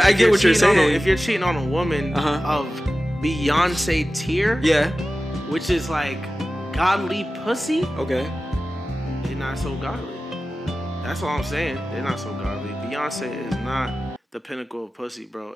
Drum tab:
CC |----------------|----------------|x---------------|----------------|
HH |x-x-x-x-x-x-x-x-|x-x-x-x---------|--x-x-x-x-x-x-x-|x-x-x-x-x-x-x-x-|
SD |----o-------o---|----o---oo-oo-oo|----o-------o---|----o-------o---|
BD |o-----o---------|o-----o---------|o-----o---------|o-----o---------|

CC |----------------|
HH |x-x-x-x-x-x-x-x-|
SD |----o-------o---|
BD |o-----o---------|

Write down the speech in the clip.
I get what you're on a- saying. if you're cheating on a woman Uh-huh. of Beyonce tier, yeah. which is like godly pussy, Okay. they're not so godly. That's all I'm saying. They're not so godly. Beyonce is not the pinnacle of pussy, bro.